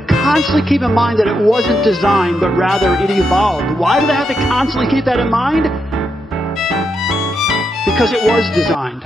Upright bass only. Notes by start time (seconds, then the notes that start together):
0.10 E2
0.48 F#2
0.87 G2
1.26 A2
1.65 D2
2.04 F#2
2.43 B1
2.81 C2
3.06 muted upright bass stroke
3.20 D2
3.59 B1
3.97 A1
4.22 muted upright bass stroke
4.36 G1
4.75 A1
5.14 B1
5.53 C#2
5.92 D2
6.31 E2
6.70 F#2
7.09 G2
7.48 A2
7.87 E2
8.11 muted upright bass stroke
8.25 F#2
8.65 G#2